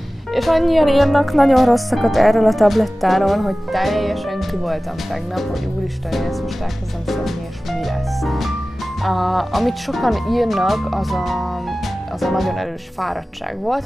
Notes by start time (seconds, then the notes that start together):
Already playing: A#1
0.24 A#4, muted upright bass stroke
0.42 D#2 C5, kick, snare, hi-hat pedal
0.80 D#3 G3 A#3 C4 D5
0.99 G2 D#5, brush sweep, kick, snare
1.40 F5
1.56 G#2 D#5, kick, snare, hi-hat pedal
1.94 D#3 G3 A#3 D4 G5
2.13 A#2 F5, brush sweep, kick, snare
2.54 D5
2.70 G2 A#4, kick, snare, hi-hat pedal
3.08 D#3 G3 G#3 C4 G4, snare
3.27 F2 G#4, brush sweep, kick, snare
3.68 C5
3.84 D#2 D#3 G3 G#3 C4 D#5, kick, snare, hi-hat pedal
4.23 D5, muted upright bass stroke
4.41 F2, brush sweep, kick, snare
4.98 G2, kick, snare, hi-hat pedal
5.36 D#3 G3 G#3 C4, snare
5.55 C2, brush sweep, kick, snare
6.12 G1 D#3 G3 G#3 C4, kick, snare, hi-hat pedal
6.51 snare
6.69 G#1, brush sweep, kick, snare
6.88 snare
7.07 D#3 G3 G#3 C4, snare
7.26 A#1, kick, snare, hi-hat pedal
7.65 F5, snare
7.83 C2, brush sweep, kick, snare
7.87 D#5
8.07 G5
8.22 D#3 G3 A#3 D4 A#5
8.40 D2, kick, snare, hi-hat pedal
8.45 D6
8.79 C6, snare
8.97 G2 A#5, brush sweep, kick, snare
9.39 D5
9.54 F2, kick, snare, hi-hat pedal
9.58 G5
9.93 D#3 G3 A#3 F4 A#5, snare
10.11 D#2, brush sweep, kick, snare
10.15 C6
10.50 D6, snare
10.68 D2 C6, kick, snare, hi-hat pedal
11.07 B5, snare
11.26 D#2 A#5, brush sweep, kick, snare
11.67 G#5
11.83 G2 G5, kick, snare, hi-hat pedal
12.21 D#3 G3 A#3 C4 A#5, snare
12.39 G#2, brush sweep, kick, snare
12.44 G#5